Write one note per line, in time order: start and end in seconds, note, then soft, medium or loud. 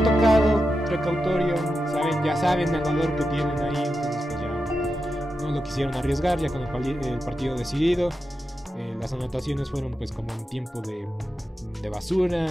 0.00 0.45 D2 medium
0.00 0.45 D3 soft
0.00 0.22 D3 soft
0.00 0.45 F4 medium
0.00 0.64 F4 soft
0.00 0.45 A4 medium
0.00 0.64 D5 soft
0.00 0.45 E5 medium
0.00 0.64 E5 soft
0.36 0.56 D3 soft
0.68 1.31 D2 soft
0.68 5.98 D3 soft
0.68 5.98 F4 soft
0.68 5.98 D5 soft
0.68 5.98 F5 soft
2.02 3.98 A#5 soft
4.70 6.65 F4 soft
4.70 6.65 F5 soft
6.01 6.65 D2 soft
6.01 11.11 D3 soft
6.01 11.31 F4 soft
6.01 11.31 D5 soft
6.01 11.31 F5 soft
8.70 10.65 G5 soft